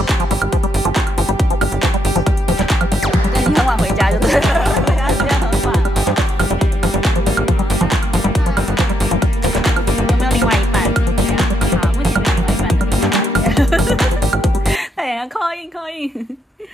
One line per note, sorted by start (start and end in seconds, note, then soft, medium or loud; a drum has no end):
0.00 13.56 G3 medium
0.00 14.76 D4 medium
0.00 6.63 G4 medium
0.00 14.76 G4 medium
0.00 14.76 G5 medium
0.09 kick loud
0.09 clap loud
0.09 closed hi-hat medium
0.20 0.24 F3 loud
0.20 closed hi-hat medium
0.31 0.38 G#1 medium
0.31 0.34 G3 loud
0.31 open hi-hat loud
0.42 0.49 G#1 medium
0.42 closed hi-hat medium
0.42 high woodblock medium
0.53 0.57 F3 medium
0.53 kick loud
0.53 closed hi-hat loud
0.63 0.66 G3 loud
0.63 closed hi-hat medium
0.74 0.81 G1 loud
0.74 open hi-hat loud
0.85 0.92 G1 medium
0.85 0.90 F3 loud
0.85 closed hi-hat medium
0.96 0.99 G3 loud
0.96 kick loud
0.96 clap loud
0.96 closed hi-hat medium
1.07 closed hi-hat medium
1.07 high woodblock soft
1.18 1.25 G1 medium
1.18 1.22 F3 loud
1.18 open hi-hat loud
1.29 1.36 G1 medium
1.29 1.31 G3 loud
1.29 closed hi-hat medium
1.39 kick loud
1.39 closed hi-hat medium
1.50 1.55 F3 loud
1.50 closed hi-hat medium
1.61 1.68 G1 medium
1.61 1.64 G3 loud
1.61 open hi-hat loud
1.61 high woodblock medium
1.72 1.79 G1 medium
1.72 closed hi-hat medium
1.83 1.88 F3 loud
1.83 kick loud
1.83 clap loud
1.83 closed hi-hat medium
1.94 1.97 G3 loud
1.94 closed hi-hat medium
2.05 2.12 G1 medium
2.05 open hi-hat loud
2.16 2.23 G1 medium
2.16 2.20 F3 loud
2.16 closed hi-hat medium
2.26 2.29 G3 loud
2.26 kick loud
2.26 closed hi-hat medium
2.26 high woodblock soft
2.37 closed hi-hat medium
2.48 2.55 D1 loud
2.48 2.53 F3 loud
2.48 open hi-hat loud
2.59 2.66 D1 medium
2.59 2.62 G3 loud
2.59 clap soft
2.59 closed hi-hat medium
2.70 kick loud
2.70 clap loud
2.70 closed hi-hat medium
2.81 2.85 F3 loud
2.81 closed hi-hat medium
2.81 high woodblock medium
2.92 2.99 G1 loud
2.92 2.94 G3 loud
2.92 open hi-hat loud
3.03 3.10 G1 medium
3.03 closed hi-hat medium
3.03 zap medium
3.13 3.18 F3 loud
3.13 kick loud
3.13 closed hi-hat medium
3.24 3.27 G3 loud
3.24 closed hi-hat medium
3.35 3.42 G1 medium
3.35 open hi-hat loud
3.46 3.53 G1 medium
3.46 3.51 F3 loud
3.46 closed hi-hat medium
3.46 high woodblock soft
3.57 3.60 G3 loud
3.57 kick loud
3.57 clap loud
3.57 closed hi-hat medium
3.68 closed hi-hat medium
3.79 3.86 G#1 medium
3.79 3.83 F3 loud
3.79 open hi-hat loud
3.89 3.97 G#1 medium
3.89 3.92 G3 loud
3.89 closed hi-hat medium
4.00 kick loud
4.00 closed hi-hat medium
4.00 high woodblock medium
4.11 4.16 F3 loud
4.11 closed hi-hat medium
4.22 4.29 G1 loud
4.22 4.25 G3 loud
4.22 open hi-hat loud
4.33 4.40 G1 medium
4.33 closed hi-hat medium
4.44 4.48 F3 loud
4.44 kick loud
4.44 clap loud
4.44 closed hi-hat medium
4.55 4.57 G3 loud
4.55 closed hi-hat medium
4.66 4.73 G1 medium
4.66 open hi-hat loud
4.66 high woodblock soft
4.76 4.84 G1 medium
4.76 4.81 F3 loud
4.76 closed hi-hat soft
4.87 4.90 G3 loud
4.87 kick loud
4.87 closed hi-hat medium
4.98 closed hi-hat medium
5.09 5.16 G1 loud
5.09 5.14 F3 loud
5.09 open hi-hat loud
5.20 5.27 G1 medium
5.20 5.23 G3 loud
5.20 closed hi-hat soft
5.20 high woodblock medium
5.31 kick loud
5.31 clap loud
5.31 closed hi-hat medium
5.42 5.46 F3 loud
5.42 closed hi-hat soft
5.52 5.60 G1 medium
5.52 5.55 G3 loud
5.52 open hi-hat loud
5.63 5.70 G1 medium
5.63 closed hi-hat soft
5.74 5.79 F3 loud
5.74 kick loud
5.74 closed hi-hat medium
5.85 5.88 G3 loud
5.85 closed hi-hat medium
5.85 high woodblock soft
5.96 6.03 G1 loud
5.96 open hi-hat loud
6.07 6.14 G2 medium
6.07 6.11 F3 loud
6.07 clap soft
6.07 closed hi-hat soft
6.18 6.20 G3 loud
6.18 kick loud
6.18 clap loud
6.18 closed hi-hat medium
6.29 closed hi-hat soft
6.39 6.47 G1 medium
6.39 6.44 F3 loud
6.39 open hi-hat loud
6.39 high woodblock medium
6.50 6.57 F1 medium
6.50 6.53 G3 loud
6.50 closed hi-hat soft
6.61 6.64 G3 loud
6.61 13.59 A#3 medium
6.61 kick loud
6.61 closed hi-hat medium
6.72 closed hi-hat soft
6.83 6.90 G1 medium
6.83 6.88 F3 loud
6.83 open hi-hat loud
6.83 high woodblock soft
6.94 7.01 G1 medium
6.94 6.97 G3 loud
6.94 closed hi-hat soft
7.05 kick loud
7.05 clap loud
7.05 closed hi-hat medium
7.16 7.20 F3 loud
7.16 closed hi-hat medium
7.26 7.34 G#1 medium
7.26 7.29 G3 loud
7.26 open hi-hat loud
7.37 7.44 G#1 medium
7.37 closed hi-hat medium
7.37 high woodblock medium
7.48 7.53 F3 loud
7.48 kick loud
7.48 closed hi-hat medium
7.59 7.62 G3 loud
7.59 closed hi-hat soft
7.70 7.77 G1 medium
7.70 open hi-hat loud
7.81 7.88 G1 medium
7.81 7.85 F3 loud
7.81 closed hi-hat soft
7.92 7.94 G3 loud
7.92 kick loud
7.92 clap loud
7.92 closed hi-hat medium
8.03 closed hi-hat medium
8.03 high woodblock soft
8.13 8.20 G1 medium
8.13 8.18 F3 loud
8.13 open hi-hat loud
8.24 8.31 G1 medium
8.24 8.27 G3 loud
8.24 closed hi-hat soft
8.35 kick loud
8.35 closed hi-hat medium
8.46 8.51 F3 loud
8.46 closed hi-hat medium
8.57 8.64 G1 medium
8.57 8.60 G3 loud
8.57 open hi-hat loud
8.57 high woodblock medium
8.68 8.75 G1 medium
8.68 closed hi-hat medium
8.79 8.83 F3 loud
8.79 kick loud
8.79 clap loud
8.79 closed hi-hat medium
8.89 8.92 G3 loud
8.89 closed hi-hat medium
9.00 9.07 G1 medium
9.00 open hi-hat loud
9.11 9.18 G1 medium
9.11 9.16 F3 loud
9.11 closed hi-hat medium
9.22 9.25 G3 loud
9.22 kick loud
9.22 closed hi-hat medium
9.22 high woodblock soft
9.33 closed hi-hat medium
9.44 9.51 D1 loud
9.44 9.48 F3 loud
9.44 open hi-hat loud
9.55 9.62 D1 medium
9.55 9.57 G3 loud
9.55 clap soft
9.55 closed hi-hat medium
9.66 kick loud
9.66 clap loud
9.66 closed hi-hat medium
9.76 9.81 F3 loud
9.76 closed hi-hat medium
9.76 high woodblock medium
9.87 9.94 G1 medium
9.87 9.90 G3 loud
9.87 open hi-hat loud
9.98 10.05 G1 medium
9.98 closed hi-hat medium
10.09 10.14 F3 loud
10.09 kick loud
10.09 closed hi-hat loud
10.20 10.23 G3 loud
10.20 closed hi-hat medium
10.31 10.38 G1 medium
10.31 open hi-hat loud
10.42 10.49 G1 medium
10.42 10.46 F3 loud
10.42 closed hi-hat medium
10.42 high woodblock soft
10.52 10.55 G3 loud
10.52 kick loud
10.52 clap loud
10.52 closed hi-hat medium
10.63 closed hi-hat medium
10.74 10.81 G#1 medium
10.74 10.79 F3 loud
10.74 open hi-hat loud
10.85 10.92 G#1 medium
10.85 10.88 G3 loud
10.85 closed hi-hat medium
10.96 kick loud
10.96 closed hi-hat loud
10.96 high woodblock medium
11.07 11.11 F3 loud
11.07 closed hi-hat medium
11.18 11.25 G1 loud
11.18 11.20 G3 loud
11.18 open hi-hat loud
11.29 11.36 G1 medium
11.29 closed hi-hat medium
11.39 11.44 F3 loud
11.39 kick loud
11.39 clap loud
11.39 closed hi-hat loud
11.50 11.53 G3 loud
11.50 closed hi-hat medium
11.61 11.68 G1 loud
11.61 open hi-hat loud
11.61 high woodblock soft
11.72 11.79 G1 medium
11.72 11.77 F3 loud
11.72 closed hi-hat medium
11.83 11.86 G3 loud
11.83 kick loud
11.83 closed hi-hat loud
11.94 closed hi-hat medium
12.05 12.12 G1 loud
12.05 12.09 F3 loud
12.05 open hi-hat loud
12.16 12.23 G1 medium
12.16 12.18 G3 loud
12.16 closed hi-hat medium
12.16 high woodblock medium
12.26 kick loud
12.26 clap loud
12.26 closed hi-hat medium
12.37 12.42 F3 loud
12.37 closed hi-hat medium
12.48 12.55 G1 medium
12.48 12.51 G3 loud
12.48 open hi-hat loud
12.59 12.66 G1 medium
12.59 closed hi-hat medium
12.70 12.74 F3 loud
12.70 kick loud
12.70 closed hi-hat loud
12.70 swell medium
12.81 12.84 G3 loud
12.81 closed hi-hat medium
12.81 high woodblock soft
12.92 12.99 G1 loud
12.92 open hi-hat loud
13.03 13.10 G2 medium
13.03 13.07 G4 medium
13.03 clap soft
13.03 closed hi-hat medium
13.13 13.20 G3 medium
13.13 clap loud
13.13 closed hi-hat loud
13.24 closed hi-hat medium
13.35 13.42 G1 medium
13.35 13.40 F3 medium
13.35 open hi-hat loud
13.35 high woodblock medium
13.46 13.53 F1 medium
13.46 13.49 F3 loud
13.46 closed hi-hat medium
13.57 14.76 G3 medium
13.57 13.60 G3 loud
13.57 14.76 G4 medium
13.57 kick loud
13.57 closed hi-hat loud
13.68 closed hi-hat medium
13.79 13.86 G1 medium
13.79 13.83 F3 loud
13.79 open hi-hat loud
13.79 high woodblock soft
13.89 13.97 G1 medium
13.89 13.92 G3 loud
13.89 closed hi-hat medium
14.00 kick loud
14.00 clap loud
14.00 closed hi-hat loud
14.11 14.16 F3 loud
14.11 closed hi-hat medium
14.22 14.29 G#1 medium
14.22 14.25 G3 loud
14.22 open hi-hat loud
14.33 14.40 G#1 medium
14.33 closed hi-hat medium
14.33 high woodblock medium
14.44 14.48 F3 loud
14.44 kick loud
14.44 closed hi-hat loud
14.55 14.57 G3 loud
14.55 closed hi-hat medium
14.66 14.73 G1 medium
14.66 open hi-hat loud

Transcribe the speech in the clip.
八呃五六个小时吧。我六，对你很晚回家就对了， 回家时间很晚哦。OK，好，那那、嗯有没有另外一半？没有，好，目前没有另外一半的林小姐，快点 call in call in。